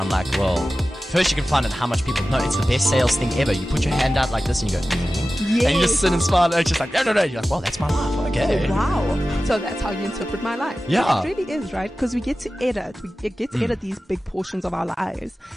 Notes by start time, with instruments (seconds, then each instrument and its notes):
Already playing: tine electric piano C4 E4 G4 A4, ambient pad C4 E4 G4 A4, string section G4 C5 E5
0.02 tambourine
0.10 kick, open hi-hat
0.25 detuned saw bass C2, tambourine
0.33 clap, closed hi-hat, tambourine
0.48 kick, tambourine
0.56 tine electric piano C4 E4 G4 A4, cross-stick, open hi-hat
0.70 cross-stick, closed hi-hat, tambourine
0.79 ambient pad A#3 D4 F4, kick, closed hi-hat, tambourine
0.94 tambourine
1.02 open hi-hat
1.16 closed hi-hat, tambourine
1.25 detuned saw bass G1, clap, closed hi-hat, tambourine
1.39 tambourine
1.48 detuned saw bass D2, open hi-hat
1.62 detuned saw bass G1, tambourine
1.70 closed hi-hat, tambourine
1.85 tambourine
1.90 string section F5, kick, open hi-hat
2.08 detuned saw bass G1, synth bell D6, tambourine
2.16 clap, closed hi-hat, tambourine
2.31 tambourine
2.39 tine electric piano A#3 D4 F4 A4, cross-stick, open hi-hat
2.53 detuned saw bass G2, synth bell D6, cross-stick, tambourine
2.62 ambient pad G4, kick, closed hi-hat, tambourine
2.77 tambourine
2.85 tine electric piano A#3 D4 F4 A4, synth bell C6, open hi-hat
2.99 kick, closed hi-hat, tambourine
3.08 detuned saw bass G1, clap, closed hi-hat, tambourine
3.23 tambourine
3.31 detuned saw bass D2, open hi-hat
3.45 detuned saw bass G1, tambourine
3.54 closed hi-hat, tambourine
3.68 tambourine
3.77 detuned saw bass G1, kick, open hi-hat
3.91 tine electric piano A#3 D4 F4 A4, synth bell G5, tambourine
4.00 clap, closed hi-hat, tambourine
4.14 kick, tambourine
4.23 detuned saw bass F1, cross-stick, open hi-hat
4.37 cross-stick, tambourine
4.45 ambient pad C4 E4 G4 A4, kick, closed hi-hat, tambourine
4.60 tambourine
4.69 string section E5, open hi-hat
4.83 closed hi-hat, tambourine
4.91 detuned saw bass F1, clap, closed hi-hat, tambourine
5.06 tambourine
5.14 detuned saw bass C2, open hi-hat
5.29 detuned saw bass F1, tambourine
5.37 closed hi-hat, tambourine
5.52 tambourine
5.60 kick, open hi-hat
5.74 detuned saw bass F1, synth bell D6, tambourine
5.83 clap, closed hi-hat, tambourine
5.97 tambourine
6.06 tine electric piano C4 E4 G4 A4, cross-stick, open hi-hat
6.20 detuned saw bass F2, synth bell D6, cross-stick, tambourine
6.29 kick, closed hi-hat
6.52 open hi-hat
6.66 kick, closed hi-hat
6.75 clap, closed hi-hat
6.98 open hi-hat
7.21 closed hi-hat
7.43 kick, open hi-hat
7.66 clap, closed hi-hat
7.81 kick
7.89 detuned saw bass G1, ambient pad A#3 D4 F4 A4, tine electric piano A#3 D4 F4 A4, string section D4, kick, crash
7.98 string section G4
8.29 string section C5
8.34 string section F5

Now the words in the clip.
I'm like, well, first you can find out how much people know. It's the best sales thing ever. You put your hand out like this and you go, meaning? And you just sit and smile and it's just like, no, no, no. You're like, well, that's my life. Okay. Wow. So that's how you interpret my life. Yeah. It really is, right? Because we get to edit. We get, to Mm. edit these big portions of our lives.